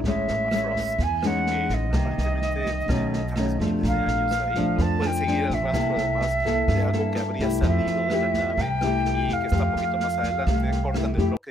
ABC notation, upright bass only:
X:1
M:4/4
L:1/16
Q:1/4=127
K:F
V:1 name="Upright bass" clef=bass
A,,,2 A,,,6 E,,6 A,,,2 | C,,2 C,,6 =B,,,6 F,,2 | B,,,2 B,,,6 F,,6 B,,,2 | C,,2 C,,6 G,,6 C,,2 |
F,,2 F,,6 C,,6 F,, z | F,,2 F,,6 C,,6 F,, z |]